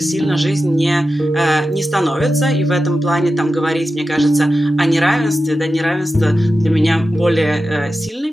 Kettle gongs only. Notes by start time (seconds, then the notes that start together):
Already playing: D3
0.23 D4
1.21 D#4
2.20 D3
3.18 D#4
4.18 D4
5.16 D#4
6.14 A2
7.14 D#4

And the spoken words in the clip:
сильно жизнь не, э, не становится, и в этом плане там говорить, мне кажется, о неравенстве, да, неравенство для меня более э, сильный